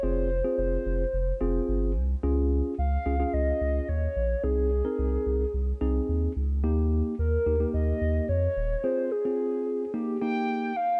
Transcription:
X:1
M:4/4
L:1/16
Q:1/4=109
K:Fm
V:1 name="Soft synth lead"
c4 c6 z6 | z4 f4 e4 d4 | A12 z4 | z4 B4 e4 d4 |
c2 A6 G2 g4 f2 |]
V:2 name="Tine electric piano"
[CFA]2 z [CFA]4 z3 [CFA]4 z2 | [DFA]4 z2 [DFA] [DFA]4- [DFA] z4 | [CEA]2 z [CEB]4 z3 [CEA]4 z2 | [B,EG]4 z2 [B,EG] [B,EG]4- [B,EG] z4 |
[CFA]2 z [CFA]4 z [B,EG]2 [B,EG]4 z2 |]
V:3 name="Sub bass" clef=bass
F,,,4 F,,,2 F,,,2 F,,,2 F,,,2 G,,,2 C,,2 | D,,4 D,,2 D,,2 D,,2 D,,2 E,,2 B,,,2 | C,,4 C,,2 C,,2 C,,2 C,,2 E,,2 D,,2 | E,,4 E,,2 E,,2 E,,2 E,,2 F,,2 E,,,2 |
z16 |]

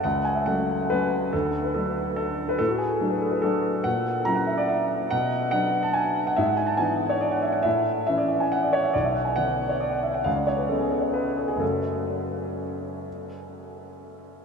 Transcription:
X:1
M:3/4
L:1/16
Q:1/4=139
K:F#m
V:1 name="Grand piano"
f2 g e f4 B4 | A3 B A4 A3 B | A F G3 B A B A2 z2 | f4 ^a f e d e4 |
f4 f3 a g3 f | e f g a g3 c d f e f | e4 e d e g f d c e | d e f g f3 c d f e f |
^e d c B A G A c B2 A G | A12- | A8 z4 |]
V:2 name="Grand piano" clef=bass
C,,4 [F,A,C]4 [F,A,C]4 | D,,4 [F,A,D]8 | A,,4 [F,A,D]4 [F,A,D]4 | ^A,,4 [F,CE]8 |
B,,4 [F,B,D]8 | G,,4 [E,B,D]8 | A,,4 [E,C]8 | B,,,4 [D,B,D]8 |
C,,4 [C,G,B,]8 | [F,,C,F,A,]12- | [F,,C,F,A,]12 |]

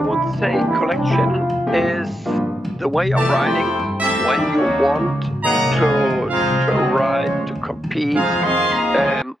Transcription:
X:1
M:4/4
L:1/8
Q:"Swing" 1/4=208
K:Cmix
V:1 name="Trumpet section"
z8 | z8 | z4 z [Gdea]2 [EAcg]- | [EAcg]2 z [CGAe]3 [B,EGd] [B,_E_G_d]- |
[B,_E_G_d]3 z2 [_A_e_gb]2 [Fce_a]- | [Fc_e_a]2 z [_E_Acf]3 [CFAe] [_A,Fc_d]- | [_A,Fc_d]3 z4 z | [_E_Acf]2 [A_efc']2 [Aefb]2 [Fce_a]2 |]
V:2 name="Trombone"
E G, B, D E C D E | F3 z4 z | z8 | z8 |
z8 | z8 | z8 | z8 |]
V:3 name="Grand piano"
z3 [E,B,CDG] z3 [F,A,CEG] | z3 [F,A,CEG] z3 [F,G,B,DF] | z6 z [F,A,CEG] | z8 |
z8 | z8 | z8 | z8 |]
V:4 name="Trombone section" clef=bass
z8 | z8 | z4 z [B,,E,A,]2 [CEG]- | [CEG]2 z [A,CE]3 D [_G,B,_D]- |
[_G,B,_D]3 z2 [_E,G,B,]2 [C,F,_A,]- | [C,F,_A,]2 z [A,CF]3 [A,C_E] [F,A,_D]- | [F,_A,_D]3 z4 z | [F,CF]2 [_E,F,C]2 [E,F,B,]2 [E,F,_A,]2 |]
V:5 name="Upright bass" clef=bass
C,,2 E,,2 D,, z C,,2 | F,,,2 E,,,2 G,,,2 A,,,2 | G,,,2 B,,, z C,,2 D,, z | F,,2 G,,2 F,,2 E,, z |
_E,,2 _D,,2 _A,,,2 C,,2 | _D,,2 (3B,,, _A,,, F,,, (3C,, A,,, F,,, D,, z | B,,, z D,,2 _E,,2 B,, z | (3_A,, F,, _E,, F,,2 E,,2 D,,2 |]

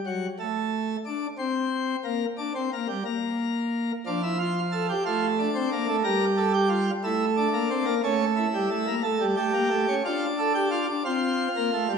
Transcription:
X:1
M:12/8
L:1/16
Q:3/8=60
K:Dphr
V:1 name="Pipe organ"
^F,2 A,4 D2 C4 B,2 D C B, G, B,6 | D =E F2 A G F2 D4 B2 A G F2 E2 D4 | ^C2 =E4 A2 G4 F2 A G F D F6 |]
V:2 name="Pipe organ"
z24 | F,6 A,3 C B, A, G,6 A,3 B, C B, | A,3 G, A, B, A, G, A, B, A, ^C D6 =C3 B, A, G, |]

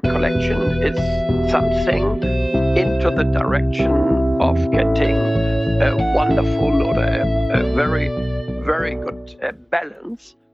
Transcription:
X:1
M:4/4
L:1/8
Q:1/4=96
K:Em
V:1 name="Lead electric guitar"
B3 e3 d c- | c2 z6 | ^c3 f e4 | d6 z2 |]
V:2 name="Tine electric piano"
[E,B,FGe]3 z [B,FGe]3 z | [C,CEGe]3 z [CEGe]3 [A,,^CEAe]- | [A,,^CEAe]2 z2 [CEAe]3 z | [B,,B,FAd]3 z [B,FAd]3 z |]
V:3 name="FM bass" clef=bass
E,,, E,,, E,,, E,,, E,,, E,,, G,,, B,,, | C,, C,, C,, C,, C,, C,, E,, A,,,- | A,,, A,,, A,,, A,,, A,,, A,,, A,,, A,,, | B,,, B,,, B,,, B,,, B,,, B,,, D,, A,,, |]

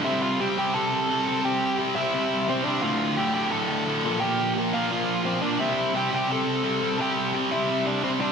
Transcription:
X:1
M:4/4
L:1/8
Q:1/4=173
K:Cmix
V:1 name="Lead electric guitar"
[Ee] [Ff] [Gg] [Gg] [Aa]4 | [Gg]2 z [Ee]3 [Cc] [Dd] | [Ff]2 [Gg] [Gg] [Aa]4 | [Gg]2 z [Ff]3 [Cc] [Dd] |
[Ee]2 [Gg] [Gg] [Aa]4 | [Gg]2 z [Ee]2 [Dd] [Cc] [Dd] |]
V:2 name="Distorted electric guitar" clef=bass
[C,G,C]2 [C,G,C] [C,G,C] [C,G,C]2 [C,G,C] [C,G,C] | [C,G,C]2 [C,G,C] [C,G,C] [C,G,C]2 [C,G,C] [C,G,C] | [D,,A,,D,]2 [D,,A,,D,] [D,,A,,D,] [D,,A,,D,]2 [D,,A,,D,] [B,,F,B,] | [B,,F,B,]2 [B,,F,B,] [B,,F,B,] [B,,F,B,]2 [B,,F,B,] [B,,F,B,] |
[C,G,C]2 [C,G,C] [C,G,C] [C,G,C]2 [C,G,C] [C,G,C] | [C,G,C]2 [C,G,C] [C,G,C] [C,G,C]2 [C,G,C] [C,G,C] |]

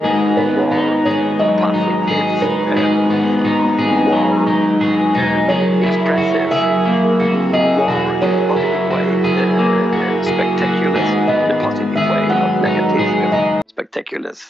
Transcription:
X:1
M:4/4
L:1/16
Q:1/4=88
K:G#m
V:1 name="Felt piano"
z2 B4 c2 d6 B2- | B12- B2 z2 | c6 e4 z2 d4 | c6 z8 z2 |
z2 d4 e2 f6 d2 |]
V:2 name="Tonewheel organ"
[G,DFB]16- | [G,DFB]16 | [F,EGA]16- | [F,EGA]16 |
[D,G,FB]16 |]
V:3 name="Clean electric guitar"
[G,,G]2 B,2 D2 G2 F,2 D2 G2 D2 | [G,,G]2 B,2 D2 G2 F,2 D2 G2 D2 | [F,G]2 E2 F2 G2 A,2 F2 G2 F2 | [F,G]2 E2 F2 G2 A,2 F2 G2 F2 |
[G,,G]2 B,4 G2 F,2 D2 G2 D2 |]
V:4 name="Picked electric bass" clef=bass
G,,,2 G,,,2 G,,,2 G,,,3 z G,,,2 G,,,2 F,,,2 | G,,,2 G,,,2 G,,,2 G,,,3 z G,,,2 G,,,2 E,,,2 | F,,,2 F,,,2 F,,,2 F,,,3 z F,,,2 F,,,2 E,,,2 | F,,,2 F,,,2 F,,,2 F,,,3 z F,,,2 F,,,2 F,,,2 |
G,,,2 G,,,2 G,,,2 G,,,3 z G,,,2 G,,,2 F,,,2 |]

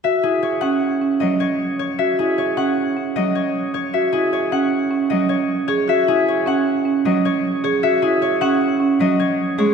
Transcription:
X:1
M:5/4
L:1/8
Q:1/4=154
K:C#m
V:1 name="Harp"
e G c f3 d c2 c | e G c f3 d c2 c | e G c f3 d c2 c | e G c f3 d c2 c |
e G c f3 d c2 c |]
V:2 name="Marimba"
F E z C z C z4 | F E z C z C z4 | F E z C z C z3 G | F E z C z C z3 G |
F E z C z C z3 G |]
V:3 name="Cello" clef=bass
z6 F, z3 | z6 F, z3 | z6 F, z3 | z6 F, z3 |
z6 F, z2 G, |]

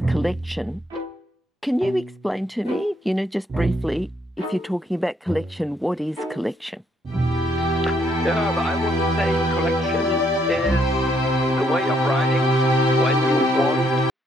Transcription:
X:1
M:4/4
L:1/8
Q:1/4=68
K:Em
V:1 name="Violin section"
z2 B2 z2 B2 | z2 A2 z2 A2 | g8 | g8 |]
V:2 name="Violin section"
z2 G2 z2 G2 | z2 F2 z2 F2 | G2 A2 B2 d2 | c2 G6 |]
V:3 name="Viola section"
z2 E2 z2 E2 | z2 ^D2 z2 D2 | [EG]8 | [EG]8 |]
V:4 name="Cello section" clef=bass
E,,2 z2 B,,2 z2 | B,,2 z2 F,,2 z2 | E,,8 | C,8 |]
V:5 name="Double bass section" clef=bass
E,,,2 z6 | B,,,2 z6 | E,,,2 z6 | C,,2 z6 |]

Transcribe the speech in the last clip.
collection? Can you explain to me, you know, just briefly, if you're talking about collection, what is collection? Yeah, I would say collection is the way of riding when you want